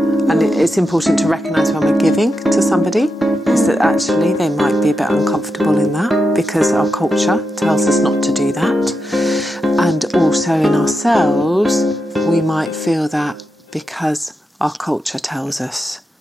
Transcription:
\new Staff \with { instrumentName = "Tine electric piano" } { \time 4/4 \key aes \major \tempo 4 = 119 <aes des' ees' fes' des''>4 r4 <aes des' ees' fes' fes''>16 r8 <fes' ees''>16 <aes des' ees' fes' des''>16 r16 <aes des' ees' fes' des''>8 | r8. <aes des' ees' fes' des''>8. r8. <aes des' ees' fes' des''>16 r16 <aes des' ees' fes' des''>16 r8 <aes des' ees' fes' des''>16 r16 | <aes ees' g' c''>8 r8 <aes ees' g' c''>8 r8 <aes ees' g' c''>8 r8 <aes ees' g' c''>8 r8 | <aes ees' g' ees''>8 r8 <aes ees' g' c''>8 r8 <aes ees' g' c''>8 r8 <aes ees' g' c''>8 <aes des' f' c''>8~ |
<aes des' f' c''>8. r16 <aes des' f' bes'>8 r8 <aes des' f' c''>8 r8 <aes des' f' c''>8 r8 | <aes des' f' c''>8 r8 <aes des' f' aes'>8 r8 <aes des' f' c''>8 r8 <aes des' f' c''>8 r8 | <aes ees' g' c''>8 r2. r8 | }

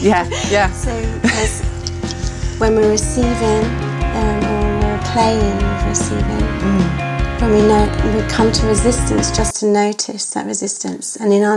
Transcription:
<<
  \new Staff \with { instrumentName = "Transistor combo organ" } { \time 4/4 \key des \major \tempo 4 = 151 r1 | r1 | <des' f' aes' c''>8 <des' f' aes' c''>8 <des' f' aes' c''>8 <des' f' aes' c''>8 <des' f' aes' c''>8 <des' f' aes' c''>8 <des' f' aes' c''>8 <des' f' aes' c''>8 | <des' f' ges' bes'>8 <des' f' ges' c''>8 <des' f' ges' des''>8 <des' f' ges' bes'>8 <des' f' ges' bes'>8 <des' f' ges' bes'>8 <des' f' ges' c''>8 <des' f' ges' bes'>8 |
<des' f' aes' c''>8 <des' f' aes' des''>8 <des' f' aes' c''>8 <des' f' aes' c''>8 <des' f' aes' ees''>8 <des' f' aes' bes'>8 <des' f' aes' des''>8 <des' f' aes' ees''>8 | <des' f' aes' bes'>8 <des' f' aes' c''>8 <des' f' aes' bes'>8 <des' f' aes' des''>8 <des' f' aes' c''>8 <des' f' aes' bes'>8 <des' f' aes' bes'>8 <des' f' aes' bes'>8 | }
  \new Staff \with { instrumentName = "Clean electric guitar" } { \time 4/4 \key des \major r1 | r2. ees'4 | f'4 r8 aes'8 f'4 f'4 | ges'8 ges'8 ges'8 f'8 f'4 des'4 |
ees'4 r8 f'8 des'4 des'8 ees'8~ | ees'8 ees'8 ees'8 des'8 des'4 f'4 | }
  \new Staff \with { instrumentName = "Clean electric guitar" } { \time 4/4 \key des \major f8 f8 c'8 aes8 f8 c'8 aes8 c'8 | f8 f8 c'8 aes8 f8 c'8 aes8 c'8 | f8 aes8 c'8 aes8 c'8 aes8 c'8 f8 | bes8 des'8 f'8 des'8 f'8 des'8 f'8 bes8 |
aes8 c'8 f'8 c'8 f'8 c'8 f'8 aes8 | aes8 des'8 f'8 des'8 f'8 des'8 f'8 aes8 | }
  \new Staff \with { instrumentName = "String machine" } { \time 4/4 \key des \major << { r1 | r1 | <c' f'>1 | <ges bes>1 |
<f' c''>1 | <bes aes'>1 | } \\ { r1 | r1 | des1 | f'1 |
des1~ | des1 | } >> }
  \new Staff \with { instrumentName = "Fingered electric bass" } { \clef bass \time 4/4 \key des \major f,,8 f,,8 f,,8 f,,8 f,,8 f,,8 f,,8 ges,,8 | f,,8 f,,8 f,,8 f,,8 f,,8 f,,8 f,,8 c,8 | des,8 des,8 des,8 des8 des,8 des,8 des,8 f,,8 | ges,,8 ges,,8 ges,,8 ges,8 ges,,8 ges,,8 ges,,8 c,8 |
des,8 des,8 des,8 des8 des,8 des,8 des,8 aes,,8 | bes,,8 bes,,8 bes,,8 bes,8 bes,,8 bes,,8 bes,,8 c,8 | }
  \new DrumStaff \with { instrumentName = "Drums" } \drummode { \time 4/4 hh8 hh8 <hh sn>8 <hh bd>8 <hh bd>8 <hh bd>8 <hh sn>8 <hh bd>8 | <hh bd>8 hh8 <hh sn>8 <hh bd>8 <hh bd>8 <hh bd>8 <hh sn>8 <hho bd>8 | <cymc bd>8 cymr8 <cymr sn>8 cymr8 <bd cymr>8 <bd cymr>8 <cymr sn>8 <bd cymr>8 | <bd cymr>8 cymr8 <cymr sn>8 <bd cymr>8 <bd cymr>8 <bd cymr>8 <cymr sn>8 <bd cymr>8 |
<bd cymr>8 cymr8 <cymr sn>8 cymr8 <bd cymr>8 <bd cymr>8 <cymr sn>8 <bd cymr>8 | <bd cymr>8 cymr8 <cymr sn>8 <bd cymr>8 <bd cymr>8 <bd cymr>8 <cymr sn>8 <hho bd cymr>8 | }
>>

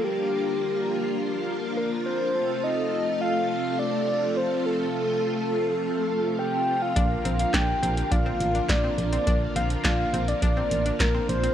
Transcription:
<<
  \new Staff \with { instrumentName = "Soft synth lead" } { \time 4/4 \key bes \major \tempo 4 = 104 g'2. bes'8 c''8~ | c''8 ees''4 f''8 f''8 d''8 d''8 c''8 | a'2. g''8. f''16~ | f''8. f''16 g''4 f''4 d''8. d''16~ |
d''8 f''8 f''8. d''16 d''4 bes'8 c''8 | }
  \new Staff \with { instrumentName = "Analog polysynth" } { \time 4/4 \key bes \major <bes d' f' bes'>1 | <a c' f' a'>1~ | <a c' f' a'>1 | <bes d' f' bes'>1~ |
<bes d' f' bes'>1 | }
  \new Staff \with { instrumentName = "Synth pluck" } { \time 4/4 \key bes \major r1 | r1 | r1 | d'8 c'8 d'8 c'8 d'16 c'8 d'8 c'8 c'16 |
d'8 c'8 d'8 c'8 d'16 c'8 d'8 c'8 c'16 | }
  \new Staff \with { instrumentName = "String machine" } { \clef bass \time 4/4 \key bes \major << { <f f'>1~ | <f f'>1~ | <f f'>1~ | <f f'>1~ |
<f f'>1 | } \\ { <d bes>1 | <c a>1~ | <c a>1 | <d bes>1~ |
<d bes>1 | } >> }
  \new Staff \with { instrumentName = "FM bass" } { \clef bass \time 4/4 \key bes \major r1 | r1 | r1 | bes,,8 bes,,8 bes,,8 bes,,8 bes,,8 a,,8 bes,,8 bes,,8 |
bes,,8 bes,,8 bes,,8 bes,,8 bes,,8 a,,8 bes,,8 bes,,8 | }
  \new DrumStaff \with { instrumentName = "Drums" } \drummode { \time 4/4 r4 r4 r4 r4 | r4 r4 r4 r4 | r4 r4 r4 r4 | <hh bd>8 hh16 hh16 <hc hh bd sn>8 hh16 hh16 <hh bd>8 hh16 hh16 <hc hh bd sn>8 hh16 hh16 |
<hh bd>8 hh16 hh16 <hc hh bd sn>8 hh16 hh16 <hh bd>8 hh16 hh16 <hc hh bd sn>8 hh16 hh16 | }
>>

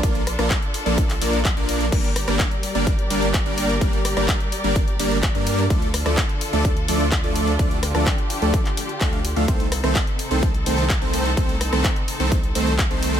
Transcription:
<<
  \new Staff \with { instrumentName = "String section" } { \time 4/4 \key g \minor \tempo 4 = 127 << { a'1 | d''1~ | d''1 | a'1 |
g'1 | a'1~ | a'1 | } \\ { <d' f'>1 | <g g' bes'>1~ | <g g' bes'>1 | <d d' f'>1~ |
<d d' f'>1 | <c c' ees'>1~ | <c c' ees'>1 | } >> }
  \new Staff \with { instrumentName = "Supersaw synth" } { \time 4/4 \key g \minor <f bes d' bes' d''>8 r16 <f bes d' bes' d''>8 r8 <f bes d' bes' d''>8 r16 <f bes d' bes' d''>8 r16 <f bes d' bes' d''>8 r16 | <g bes d' bes' d''>8 r16 <g bes d' bes' d''>8 r8 <g bes d' bes' d''>8 r16 <g bes d' bes' d''>8 r16 <g bes d' bes' d''>8 r16 | <g bes d' bes' d''>8 r16 <g bes d' bes' d''>8 r8 <g bes d' bes' d''>8 r16 <g bes d' bes' d''>8 r16 <g bes d' bes' d''>8 r16 | <f a d' a' d''>8 r16 <f a d' a' d''>8 r8 <f a d' a' d''>8 r16 <f a d' a' d''>8 r16 <f a d' a' d''>8 r16 |
<f a d' d''>8 r16 <f a d' a' d''>8 r8 <f a d' a' d''>8 r8. <f a d' a' f''>8 r16 <f a d' a' f''>16 | <ees a c' a' c''>8 r16 <ees a c' a' c''>8 r8 <ees a c' a' c''>8 r16 <ees a c' a' c''>8 r16 <ees a c' a' c''>8 r16 | <ees a c' a' c''>8 r16 <ees a c' a' c''>8 r8 <ees a c' a' c''>8 r16 <ees a c' a' c''>8 r16 <ees a c' a' c''>8 r16 | }
  \new Staff \with { instrumentName = "Sub bass" } { \clef bass \time 4/4 \key g \minor bes,,8. bes,,16 r8. bes,,8. bes,,8. bes,,8. | g,,8. g,,16 r8. g,,8. g,,8. g,,8. | g,,8. g,,16 r8. g,,8. g,,8. g,8. | d,8. d,16 r8. d,8. d,8. d,8. |
d,8. d,16 r8. d,16 r4 d,8. d,16 | c,8. c,16 r8. c,8. c,8. c,8. | c,8. c,16 r8. c,8. c,8. c,8. | }
  \new DrumStaff \with { instrumentName = "Drums" } \drummode { \time 4/4 <hh bd>16 hh16 <hho ss>16 <hh ss>16 <hc hh bd>16 hh16 hho16 hh16 <hh bd>16 <hc hho>16 hho16 hh16 <hc hh bd>16 hh16 hho16 hh16 | <cymc hh bd>16 hh16 <hho ss>16 <hh ss>16 <hc hh bd>16 hh16 hho16 hh16 <hh bd>16 hh16 hho16 hh16 <hc hh bd>16 hh16 hho16 hh16 | <hh bd>16 hh16 <hho ss>16 <hh ss>16 <hc hh bd>16 hh16 hho16 hh16 <hh bd>16 hh16 hho16 hh16 <hc hh bd>16 hh16 hho16 hh16 | <hh bd>16 hh16 <hho ss>16 <hh ss>16 <hc hh bd>16 hh16 hho16 hh16 <hh bd>16 hh16 hho16 hh16 <hc hh bd>16 hh16 hho16 hh16 |
<hh bd>16 hh16 <hho ss>16 <hh ss>16 <hc hh bd>16 hh16 hho16 hh16 <hh bd>16 <hc hh>16 hho16 hh16 <hc hh bd>16 hh16 hho16 hh16 | <hh bd>16 hh16 <hho ss>16 <hh ss>16 <hc hh bd>16 hh16 hho16 hh16 <hh bd>16 hh16 hho16 hh16 <hc hh bd>16 hh16 hho16 hh16 | <hh bd>16 hh16 <hho ss>16 <hh ss>16 <hc hh bd>16 hh16 hho16 hh16 <hh bd>16 hh16 hho16 hh16 <hc hh bd>16 hh16 hho16 hh16 | }
>>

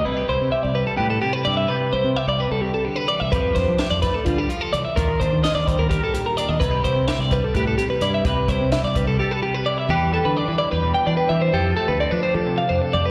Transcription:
<<
  \new Staff \with { instrumentName = "Clean electric guitar" } { \time 7/8 \key c \major \tempo 4 = 128 b'8 c''8 e''16 d''16 b'16 a'16 g'16 a'16 g'16 b'16 d''16 e''16 | b'8 c''8 e''16 d''16 b'16 a'16 g'16 a'16 g'16 b'16 d''16 e''16 | b'8 c''8 e''16 d''16 b'16 a'16 f'16 g'16 f'16 a'16 d''16 e''16 | bes'8 c''8 ees''16 d''16 c''16 bes'16 g'16 a'16 g'16 bes'16 d''16 ees''16 |
b'8 c''8 e''16 d''16 b'16 a'16 g'16 a'16 g'16 b'16 d''16 e''16 | b'8 c''8 e''16 d''16 b'16 a'16 g'16 a'16 g'16 b'16 d''16 e''16 | g'8 a'16 b'16 d''16 b'16 d''16 b'8 g''16 d''16 b'16 e''16 c''16 | g'8 a'16 b'16 d''16 b'16 c''16 a'8 f''16 c''16 a'16 d''16 b'16 | }
  \new Staff \with { instrumentName = "Clean electric guitar" } { \time 7/8 \key c \major << { e'16 g'16 e'8 g'4 b'4 e'8 | g'8 e'8 g'2~ g'8 | g'8 d'8 g'2~ g'8 | f'8 d'8 f'4 bes'4 d'8 |
e'16 g'16 e'8 g'4 b'4 e'8 | g'8 e'8 g'4 a'16 b'8. e'8 | b'4 d'8 e'16 g'8. d'8 g'8 | a'4 c'16 d'16 g'4 d'8 g'8 | } \\ { <c g>4. g4 c4 | c4. g8 c8 d8 e8 | f4. a8 g8 f8 e8 | ees4. g4 bes,4 |
c4. g4 c4 | c4. g4 c4 | e8 g4. b,4. | f8 a4. c4. | } >> }
  \new Staff \with { instrumentName = "Fingered electric bass" } { \clef bass \time 7/8 \key c \major c,8 c,16 c16 r16 c,8 r16 a,8 r8 g,8 | r8 c,16 c16 r16 c,8 c,8 r4 c,16 | f,8 f,16 f16 r16 f,8 r16 d8 r8 c,16 r16 | ees,8 ees,16 ees16 r16 ees,8 ees,8 r4 ees,16 |
c,8 c,16 c16 r16 c,8 r16 a,8 r8 g,8 | r8 c,16 c16 r16 c,8 c,16 r4. | e,8. d8 e16 r16 e,8 r16 e16 r16 e8 | f,8 r16 d,8 f16 r16 f8. f,16 r16 f,8 | }
  \new DrumStaff \with { instrumentName = "Drums" } \drummode { \time 7/8 r4 r4 r4. | r4 r4 r4. | <hh bd>8 <hh bd sn>8 <hh sn>8 <hh bd sn>8 <hh bd>8 hh8 hh8 | <hh bd>8 <hh bd>8 <hh sn>8 <hh bd>8 <hh bd>8 hh8 hh8 |
<hh bd>8 <hh bd>8 <hh sn>8 <hh bd>8 <hh bd>8 hh8 hh8 | <hh bd>8 <hh bd>8 <hh sn>8 <hh bd>8 r4. | r4 r4 r4. | r4 r4 r4. | }
>>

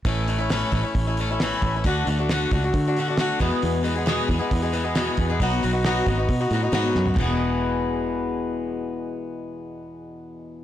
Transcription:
<<
  \new Staff \with { instrumentName = "Steel-string acoustic guitar" } { \time 4/4 \key e \major \tempo 4 = 136 <a, e a cis' e'>8 <e a cis' e'>16 <a cis' e'>16 <a, e a cis' e'>8 <e a cis' e'>16 <a cis' e'>8 <a cis' e'>16 <e a cis' e'>16 <a cis' e'>16 <a, e a cis' e'>8. <a cis' e'>16 | <d a d' fis'>8 <d a d' fis'>16 <a d' fis'>16 <d a d' fis'>8 <d a d' fis'>16 <a d' fis'>8 <a d' fis'>16 <d a d' fis'>16 <a d' fis'>16 <d a d' fis'>8 <e, b, e gis b gis'>8~ | <e, b, e gis b gis'>8 <e gis b gis'>16 <e gis b gis'>16 <e, b, e gis b gis'>8 <e gis b gis'>16 <e gis b gis'>8 <e gis b gis'>16 <e gis b gis'>16 <e gis b gis'>16 <e, b, e gis b gis'>8. <e gis b gis'>16 | <b, fis b dis' fis'>8 <fis b dis' fis'>16 <b dis' fis'>16 <b, fis b dis' fis'>8 <fis b dis' fis'>16 <b dis' fis'>8 <b dis' fis'>16 <fis b dis' fis'>16 <b dis' fis'>16 <b, fis b dis' fis'>8. <b dis' fis'>16 |
<e, b, e gis b gis'>1~ | <e, b, e gis b gis'>1 | }
  \new Staff \with { instrumentName = "Fingered electric bass" } { \clef bass \time 4/4 \key e \major a,,4. a,,16 r16 a,,4. a,,8 | d,8 d,4 cis,8 d4. e,16 r16 | e,4. e,16 r16 e,4. e,8 | b,,8 b,,4 gis,,8 b,8 a,8 gis,8 fis,8 |
e,,1~ | e,,1 | }
  \new DrumStaff \with { instrumentName = "Drums" } \drummode { \time 4/4 <hho bd>8 hho8 <hho sn>8 <hho bd>8 <hho bd>8 hho8 <hho sn>8 <hho bd>8 | <hho bd>8 hho8 <hho sn>8 <hho bd>8 <hho bd>8 hho8 <hho sn>8 <hho bd>8 | hho8 hho8 <hho sn>8 <hho bd>8 <hho bd>8 hho8 <hho sn>8 <hho bd>8 | <hho bd>8 hho8 <hho sn>8 <hho bd>8 <hho bd>8 hho8 <hho sn>8 sn16 tomfh16 |
<cymc bd tomfh>4 r4 r4 r4 | r4 r4 r4 r4 | }
>>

